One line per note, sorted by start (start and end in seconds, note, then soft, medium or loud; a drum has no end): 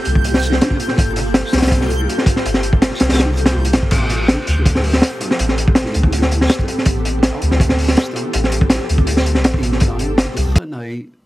0.00 3.88 A#3 medium
0.00 3.88 F4 medium
0.00 3.88 G4 medium
0.00 3.88 A4 medium
0.00 3.93 G6 medium
0.05 0.14 C2 medium
0.05 closed hi-hat medium
0.15 0.60 C2 medium
0.15 kick loud
0.24 closed hi-hat medium
0.34 snare medium
0.43 closed hi-hat medium
0.52 snare medium
0.61 snare loud
0.61 closed hi-hat medium
0.70 kick medium
0.80 closed hi-hat medium
0.88 snare soft
0.98 1.42 G1 loud
0.98 kick loud
0.98 closed hi-hat medium
1.16 closed hi-hat medium
1.34 snare loud
1.34 closed hi-hat medium
1.53 1.61 C2 medium
1.53 snare medium
1.53 closed hi-hat medium
1.57 snare medium
1.57 closed hi-hat medium
1.62 2.07 C2 medium
1.62 snare medium
1.62 closed hi-hat medium
1.66 snare medium
1.66 closed hi-hat medium
1.71 kick loud
1.71 closed hi-hat loud
1.81 snare soft
1.90 closed hi-hat medium
2.09 closed hi-hat medium
2.18 snare soft
2.26 kick medium
2.26 closed hi-hat medium
2.36 snare soft
2.45 2.90 G1 loud
2.45 closed hi-hat medium
2.54 snare soft
2.63 closed hi-hat medium
2.73 kick medium
2.82 snare loud
2.82 closed hi-hat medium
2.91 snare soft
3.00 3.08 C2 medium
3.00 snare medium
3.00 closed hi-hat medium
3.09 3.54 C2 medium
3.09 snare medium
3.09 closed hi-hat medium
3.14 snare medium
3.14 closed hi-hat medium
3.19 snare loud
3.19 closed hi-hat medium
3.37 closed hi-hat medium
3.46 snare medium
3.46 closed hi-hat medium
3.55 3.75 C2 medium
3.65 closed hi-hat medium
3.73 3.90 G1 medium
3.73 snare loud
3.73 closed hi-hat medium
3.82 kick medium
3.91 4.36 A1 loud
3.91 9.77 B3 medium
3.91 9.77 C4 medium
3.91 10.58 G4 medium
3.91 10.58 A4 medium
3.91 kick loud
3.91 closed hi-hat loud
3.91 crash medium
4.10 closed hi-hat medium
4.28 snare loud
4.28 closed hi-hat medium
4.47 4.56 D2 loud
4.47 closed hi-hat medium
4.57 5.01 D2 medium
4.65 kick loud
4.65 closed hi-hat medium
4.75 snare medium
4.84 open hi-hat medium
4.93 snare medium
5.02 snare loud
5.02 closed hi-hat medium
5.21 closed hi-hat medium
5.31 snare medium
5.39 5.84 A1 loud
5.39 closed hi-hat loud
5.49 snare soft
5.58 closed hi-hat medium
5.68 kick loud
5.75 snare loud
5.75 closed hi-hat medium
5.86 snare soft
5.94 6.03 D2 medium
5.94 closed hi-hat medium
6.03 6.48 D2 medium
6.03 kick loud
6.12 closed hi-hat medium
6.22 snare medium
6.31 closed hi-hat medium
6.41 snare medium
6.50 snare loud
6.50 closed hi-hat medium
6.59 kick medium
6.68 closed hi-hat medium
6.78 snare soft
6.85 7.31 A1 loud
6.85 kick loud
6.85 closed hi-hat medium
7.05 closed hi-hat medium
7.23 snare loud
7.23 closed hi-hat medium
7.42 7.50 D2 medium
7.42 closed hi-hat medium
7.51 7.96 D2 medium
7.51 snare soft
7.60 kick loud
7.60 closed hi-hat medium
7.69 snare medium
7.79 open hi-hat medium
7.88 snare soft
7.97 snare loud
7.97 closed hi-hat medium
8.16 closed hi-hat medium
8.33 8.78 A1 loud
8.33 closed hi-hat medium
8.44 snare soft
8.52 closed hi-hat medium
8.61 kick medium
8.70 snare loud
8.70 closed hi-hat medium
8.79 snare soft
8.89 8.97 D2 medium
8.89 closed hi-hat medium
8.98 9.37 D2 medium
8.98 kick medium
9.07 closed hi-hat loud
9.17 snare medium
9.26 closed hi-hat medium
9.35 9.46 C2 medium
9.35 snare soft
9.44 9.80 A1 medium
9.44 snare loud
9.44 closed hi-hat medium
9.54 kick loud
9.63 closed hi-hat medium
9.72 snare soft
9.80 10.26 G1 loud
9.80 10.58 A#3 medium
9.80 10.58 F4 medium
9.80 kick loud
9.80 closed hi-hat medium
9.99 closed hi-hat medium
10.18 snare loud
10.18 closed hi-hat medium
10.37 10.45 C2 medium
10.37 closed hi-hat medium
10.46 10.58 C2 medium